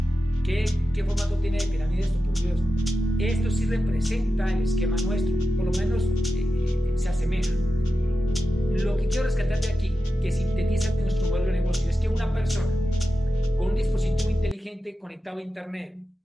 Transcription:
Already playing: E1 E3 B3 D4
0.67 shaker
1.18 shaker
1.60 shaker
1.81 E1 A3 F#4
2.36 shaker
2.87 shaker
4.05 shaker
4.98 shaker
5.74 shaker
6.25 shaker
7.43 shaker
8.36 shaker
8.57 E1 A4
9.12 shaker
9.63 shaker
10.81 shaker
11.74 shaker
12.50 shaker
13.01 shaker
14.19 shaker

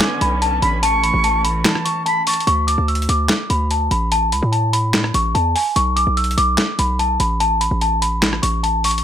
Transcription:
Already playing: D3 B3 C#4 G#5 D6
0.01 snare, clap, closed hi-hat
0.21 B1 B5, closed hi-hat
0.42 A5, closed hi-hat
0.62 A1 B5, closed hi-hat
0.83 E3 A3 A5 C#6, closed hi-hat
1.03 B5, closed hi-hat
1.14 A1
1.24 A5, closed hi-hat
1.44 B5, closed hi-hat
1.65 A5, snare, clap, closed hi-hat
1.75 cross-stick
1.85 C#6, closed hi-hat
2.06 A5 B5, closed hi-hat
2.27 A5 C#6, closed hi-hat, open hi-hat
2.34 closed hi-hat
2.40 closed hi-hat
2.47 D2 C#6, closed hi-hat
2.67 D6, closed hi-hat
2.78 D2
2.88 E6, closed hi-hat
2.95 closed hi-hat
3.02 closed hi-hat
3.09 D2 D6, closed hi-hat
3.29 snare, clap, closed hi-hat
3.50 D2 B5, closed hi-hat
3.71 A5, closed hi-hat
3.91 A1 B5, closed hi-hat
4.12 A5, closed hi-hat
4.32 C#2 B5, closed hi-hat
4.43 A2
4.52 A5, closed hi-hat
4.73 B5, closed hi-hat
4.94 snare, clap, closed hi-hat
5.04 cross-stick
5.14 A1 C#6, closed hi-hat
5.35 E2 A5, closed hi-hat
5.55 G#5, open hi-hat
5.76 B1 C#6, closed hi-hat
5.96 D6, closed hi-hat
6.07 B1
6.17 E6, closed hi-hat
6.24 closed hi-hat
6.31 closed hi-hat
6.38 B1 D6, closed hi-hat
6.58 snare, clap, closed hi-hat
6.79 B1 B5, closed hi-hat
6.99 A5, closed hi-hat
7.20 A1 B5, closed hi-hat
7.40 A5, closed hi-hat
7.61 B5, closed hi-hat
7.71 A1
7.81 A5, closed hi-hat
8.02 B5, closed hi-hat
8.22 snare, clap, closed hi-hat
8.33 cross-stick
8.42 A1 C#6, closed hi-hat
8.63 A5, closed hi-hat
8.84 C#6, closed hi-hat, open hi-hat
8.91 closed hi-hat
8.98 closed hi-hat

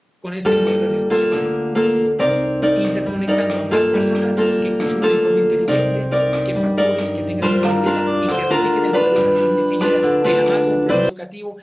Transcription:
0.45 G1 G3 A#3 F4 A4, kick, closed hi-hat
0.67 cross-stick, closed hi-hat
0.89 closed hi-hat
1.10 A#3 F4 A4, kick, closed hi-hat
1.32 D2 D3, kick, cross-stick, closed hi-hat
1.54 closed hi-hat
1.75 A#3 F4 A4, closed hi-hat
1.98 kick, closed hi-hat
2.19 C2 C4 D#4 A#4 D5, kick, cross-stick, closed hi-hat
2.42 closed hi-hat
2.62 D#4 A#4 D5, closed hi-hat
2.85 cross-stick, closed hi-hat
3.06 G2 G3, kick, closed hi-hat
3.27 D#4 A#4 D5, closed hi-hat
3.50 cross-stick, closed hi-hat
3.71 A#3 F4 A4, kick, closed hi-hat
3.93 G1 G3, kick, closed hi-hat
4.15 cross-stick, closed hi-hat
4.36 A#3 F4 A4, closed hi-hat
4.58 kick, closed hi-hat
4.80 D2 D3, kick, cross-stick, closed hi-hat
5.02 A#3 F4 A4, closed hi-hat
5.24 closed hi-hat
5.46 kick, closed hi-hat
5.68 C2 C4 D#4 A#4 D5, kick, cross-stick, closed hi-hat
5.89 closed hi-hat
6.11 D#4 A#4 D5, closed hi-hat
6.33 cross-stick, closed hi-hat
6.55 G2 G3, kick, closed hi-hat
6.77 D#4 A#4 D5, closed hi-hat
6.99 cross-stick, closed hi-hat
7.20 kick, closed hi-hat
7.42 G2 G3 D4 F4 A#4 C5, kick, closed hi-hat
7.63 A#4 F5, cross-stick, closed hi-hat
7.85 D4 F4 A#4, closed hi-hat
8.07 D5, kick, closed hi-hat
8.28 D2 D3 C5, kick, cross-stick, closed hi-hat
8.50 D2 D4 F4 A#4, closed hi-hat
8.72 closed hi-hat
8.93 D4 F4 B4 D5, closed hi-hat
8.97 B4
9.16 G2 G3, kick, cross-stick, closed hi-hat
9.38 closed hi-hat
9.60 closed hi-hat
9.81 D4 F4 B4, kick, cross-stick, closed hi-hat
10.03 D2 D3, kick, closed hi-hat
10.24 D2 D4 F4 B4, closed hi-hat
10.46 cross-stick, closed hi-hat
10.68 kick, closed hi-hat
10.89 C2 C4 E4 B4 C5 D5, kick, closed hi-hat

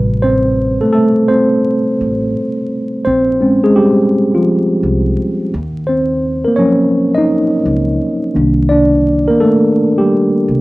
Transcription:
Already playing: A1 C3 G3 B4
0.22 C4 C5
0.81 A3 A4
0.93 A3 A4
1.28 C4 C5
2.01 A1
3.05 A#1 C4 C5
3.41 G#3 C4 C#4
3.64 G#3 G#4
3.76 G3 G4
4.35 F3 F4
4.83 C2
5.54 D#2
5.87 C4 C5
6.45 A#3 A#4
6.56 F3 F#3 C#4 C#5
7.15 D#4 D#5
7.65 C#2
8.35 C2 D#3 A#3 D4
8.69 D4 D5
9.28 A#3 A#4
9.40 A3 A4
9.98 G3 G4
10.48 C2

